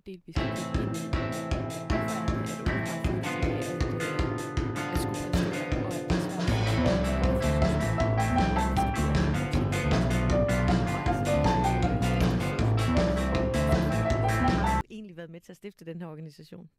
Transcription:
0.35 overdriven electric guitar A2 E3 A3 C4 E4, kick
0.56 closed hi-hat
0.74 kick
0.94 closed hi-hat
1.13 overdriven electric guitar A2 E3 A3 C4 E4, kick
1.32 closed hi-hat
1.51 kick
1.70 closed hi-hat
1.90 overdriven electric guitar A2 E3 A3 C4 E4, kick
2.08 closed hi-hat
2.28 kick
2.46 closed hi-hat
2.65 overdriven electric guitar A2 E3 A3 C4 E4, kick
2.85 closed hi-hat
3.04 kick
3.23 overdriven electric guitar G2 D3 F3 B3 F4, closed hi-hat
3.43 kick
3.61 closed hi-hat
3.81 kick
4.00 overdriven electric guitar G2 D3 F3 B3 F4, closed hi-hat
4.19 kick
4.38 closed hi-hat
4.57 kick
4.75 overdriven electric guitar G2 D3 F3 B3 F4, closed hi-hat
4.95 kick
5.14 closed hi-hat
5.33 kick, snare
5.52 overdriven electric guitar G2 D3 F3 B3 F4, closed hi-hat
5.72 kick
5.91 closed hi-hat
6.10 kick, snare
6.29 closed hi-hat
6.38 snare
6.47 fingered electric bass A1, clean electric guitar E3, kick, crash
6.66 overdriven electric guitar E3 A3 C4 E4, clean electric guitar E3, closed hi-hat
6.78 fingered electric bass E2, upright piano C5
6.84 fingered electric bass C2, upright piano D5, kick, snare
6.88 clean electric guitar A3
7.04 overdriven electric guitar E3 A3 C4 E4, clean electric guitar C4, closed hi-hat
7.22 clean electric guitar E3, upright piano C5, kick
7.41 fingered electric bass D2, overdriven electric guitar E3 A3 C4 E4, closed hi-hat
7.45 clean electric guitar C4
7.62 clean electric guitar A3, upright piano E5, kick, snare
7.80 fingered electric bass A1, overdriven electric guitar E3 A3 C4 E4, clean electric guitar G4, closed hi-hat
7.98 fingered electric bass A1, clean electric guitar E3, upright piano E5, kick
8.17 overdriven electric guitar E3 A3 C4 E4, upright piano G5, closed hi-hat
8.30 fingered electric bass E2
8.36 fingered electric bass C2, clean electric guitar A3, upright piano G5, kick, snare
8.56 overdriven electric guitar E3 A3 C4 E4, upright piano A5, closed hi-hat
8.77 clean electric guitar E3, upright piano G5, kick
8.94 fingered electric bass D2, overdriven electric guitar E3 A3 C4 E4, clean electric guitar C4, closed hi-hat
9.15 clean electric guitar A3, kick, snare
9.34 fingered electric bass G1, overdriven electric guitar D3 F3 B3 F4, clean electric guitar F3, closed hi-hat
9.53 fingered electric bass G1, clean electric guitar F3, kick
9.72 overdriven electric guitar D3 F3 B3 F4, clean electric guitar F3, closed hi-hat
9.83 fingered electric bass D2
9.91 fingered electric bass B1, clean electric guitar B3, upright piano E5, kick, snare
10.10 overdriven electric guitar D3 F3 B3 F4, clean electric guitar D4, closed hi-hat
10.30 clean electric guitar F3, upright piano D5, kick
10.48 fingered electric bass B1, overdriven electric guitar D3 F3 B3 F4, clean electric guitar D4, closed hi-hat
10.68 clean electric guitar B3, upright piano F5, kick, snare
10.87 fingered electric bass G1, overdriven electric guitar D3 F3 B3 F4, clean electric guitar G4, closed hi-hat
11.06 fingered electric bass G1, clean electric guitar F3, upright piano F5, kick
11.25 overdriven electric guitar D3 F3 B3 F4, clean electric guitar F3, upright piano D5, closed hi-hat
11.34 fingered electric bass D2
11.44 fingered electric bass B1, clean electric guitar B3, upright piano A5, kick, snare
11.64 overdriven electric guitar D3 F3 B3 F4, clean electric guitar D4, upright piano G5, closed hi-hat
11.82 clean electric guitar F3, upright piano F5, kick
12.01 fingered electric bass B1, overdriven electric guitar D3 F3 B3 F4, clean electric guitar D4, closed hi-hat
12.20 clean electric guitar B3, kick, snare
12.39 fingered electric bass G1, overdriven electric guitar D3 F3 B3 F4, clean electric guitar G4, closed hi-hat
12.59 fingered electric bass A1, clean electric guitar E3, kick
12.77 overdriven electric guitar E3 A3 C4 E4, clean electric guitar E3, closed hi-hat
12.88 fingered electric bass E2
12.94 fingered electric bass C2, clean electric guitar A3, upright piano D5, kick, snare
13.15 overdriven electric guitar E3 A3 C4 E4, clean electric guitar C4, closed hi-hat
13.32 clean electric guitar E3, upright piano C5, kick
13.54 fingered electric bass D2, overdriven electric guitar E3 A3 C4 E4, clean electric guitar C4, closed hi-hat
13.69 upright piano E5, kick, snare
13.91 fingered electric bass A1, overdriven electric guitar E3 A3 C4 E4, clean electric guitar G4, closed hi-hat
14.05 upright piano E5
14.10 fingered electric bass A1, clean electric guitar E3, kick
14.24 upright piano G5
14.28 clean electric guitar E3, overdriven electric guitar E3 A3 C4 E4, closed hi-hat
14.40 fingered electric bass E2
14.44 upright piano G5, kick
14.48 fingered electric bass C2, clean electric guitar A3, snare
14.64 overdriven electric guitar E3 A3 C4 E4, upright piano A5, closed hi-hat

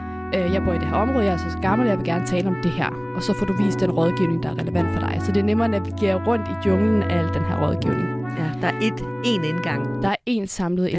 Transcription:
Already playing: tine electric piano E2 G#3 B3 D4 F#4, muted trumpet F#4
0.48 tine electric piano E2 G#3 B3
0.53 tine electric piano D4 E4
1.64 tine electric piano B2 A3 C#4
1.68 tine electric piano D4 F4, muted trumpet A4
1.77 tine electric piano F#4
2.07 muted trumpet F#4
2.46 muted trumpet A4
2.84 muted trumpet B4
3.55 tine electric piano B2 A3 C#4
3.60 tine electric piano D4 F#4
4.00 muted trumpet B4
4.72 tine electric piano F#2 A3 C#4
4.77 tine electric piano E4 G4, muted trumpet A4
4.85 tine electric piano G#5
5.15 muted trumpet F#4
5.53 muted trumpet A4
5.92 muted trumpet E4
6.65 tine electric piano F#2 A3 C#4
6.70 tine electric piano E4 B4
7.79 tine electric piano B2 A3 C#4
7.83 tine electric piano D4 F#4, muted trumpet A4
8.22 muted trumpet F#4
8.61 muted trumpet A4
9.00 muted trumpet B4
9.71 tine electric piano B2 A3 C#4
9.76 tine electric piano D4 G#4

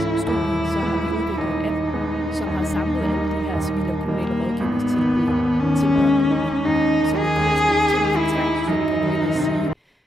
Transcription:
Already playing: grand piano C#1 C#2 E3 A3 C#4, cello E4
0.25 grand piano D#1 D#2, cello E4
0.82 grand piano G#3 B3
1.37 grand piano D#1 D#2, cello D#4
1.93 grand piano G#3 B3
2.47 grand piano D#1 D#2
3.01 grand piano G3 A#3 D#4
3.53 grand piano D#1 D#2
4.07 grand piano G3 A#3 D#4, cello A#3
4.60 grand piano G#1, cello B3
4.94 grand piano D#3
5.28 grand piano D#2
5.60 grand piano D#3, cello C#4
5.94 grand piano G#3
6.30 grand piano D#4
6.65 grand piano D#2, cello D#4
7.00 grand piano D#3
7.16 cello G#4
7.36 grand piano D#2
7.69 grand piano D#3
8.01 grand piano G#3
8.16 cello E4
8.34 grand piano D#4
8.67 grand piano F#2, cello D#4
9.00 grand piano D#3
9.34 grand piano C3
9.67 grand piano D#3, cello C4

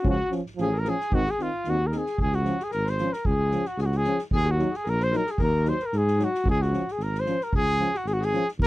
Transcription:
0.03 tuba C#2, euphonium F3 C#4, kick
0.10 trumpet F#4, alto saxophone F#4
0.30 euphonium F3 C#4, snare
0.46 snare
0.57 tuba A1, euphonium F3, snare
0.61 euphonium C#4, trumpet G#4, alto saxophone G#4
0.74 alto saxophone A#4
0.79 trumpet A#4
0.84 euphonium F3 C#4, alto saxophone G#4, snare
0.90 trumpet G#4
1.00 snare
1.11 tuba G#1, euphonium D#3 C4, alto saxophone F#4, trumpet F#4, kick
1.26 alto saxophone G#4, snare
1.31 trumpet G#4
1.39 euphonium D#3 C4, alto saxophone F4, trumpet F4, snare
1.64 tuba D#2, euphonium D#3, snare
1.68 euphonium C4, alto saxophone F#4, trumpet F#4
1.87 alto saxophone A#4, trumpet A#4
1.92 euphonium D#3 C4, alto saxophone G#4, snare
1.98 trumpet G#4
2.06 snare
2.18 tuba C#2, alto saxophone G#4, trumpet G#4, kick
2.32 alto saxophone F#4, trumpet F#4, snare
2.44 euphonium F3 C#4, snare
2.59 alto saxophone G#4, snare
2.64 trumpet G#4
2.70 tuba G#1, alto saxophone A#4, trumpet A#4, snare
2.85 alto saxophone C5, snare
2.90 trumpet C5
2.98 euphonium F3 C#4, snare
3.13 trumpet A#4, alto saxophone A#4, snare
3.25 tuba C#2, trumpet G#4, alto saxophone G#4, kick
3.51 euphonium F3 C#4, snare
3.65 alto saxophone F#4, trumpet F#4, snare
3.78 tuba C#2, alto saxophone G#4, snare
3.82 alto saxophone F#4, trumpet F#4 G#4
3.92 snare
3.97 trumpet G#4, alto saxophone G#4
4.04 euphonium F3 C#4, snare
4.18 snare
4.31 tuba D#2, alto saxophone G#4, kick
4.35 trumpet G#4
4.45 alto saxophone F#4, snare
4.51 trumpet F#4
4.58 euphonium F#3 D#4, snare
4.72 alto saxophone G#4, snare
4.77 trumpet G#4
4.85 tuba A#1, alto saxophone A#4, snare
4.89 trumpet A#4
5.00 alto saxophone C5, trumpet C5, snare
5.12 euphonium F#3 D#4, alto saxophone A#4, snare
5.17 trumpet A#4
5.26 alto saxophone G#4, snare
5.31 trumpet G#4
5.38 tuba D#2, alto saxophone A#4, kick
5.44 trumpet A#4
5.65 euphonium F#3 D#4, alto saxophone C5, snare
5.69 trumpet C5
5.79 alto saxophone A#4, snare
5.86 trumpet A#4
5.92 tuba G#2, alto saxophone G#4, snare
5.98 trumpet G#4
6.07 snare
6.18 euphonium F#3 D#4, alto saxophone F#4, snare
6.24 trumpet F#4
6.34 snare
6.45 tuba C#2, kick
6.50 alto saxophone G#4, trumpet G#4
6.62 trumpet F#4, alto saxophone F#4, snare
6.72 euphonium F3 C#4, snare
6.88 alto saxophone G#4, snare
6.92 trumpet G#4
6.98 tuba G#1, snare
7.02 alto saxophone A#4, trumpet A#4
7.14 snare
7.19 alto saxophone C5, trumpet C5
7.25 euphonium F3 C#4, snare
7.41 alto saxophone A#4, trumpet A#4, snare
7.53 tuba C#2, alto saxophone G#4, trumpet G#4, kick
7.68 snare
7.78 euphonium F3 C#4, snare
7.94 alto saxophone F#4, trumpet F#4, snare
8.05 tuba G#1, trumpet G#4, alto saxophone G#4, snare
8.14 trumpet F#4, alto saxophone F#4
8.21 alto saxophone G#4, trumpet G#4, snare
8.33 euphonium F3 C#4, snare
8.48 snare
8.59 tuba D#2, alto saxophone A#4, trumpet A#4, kick

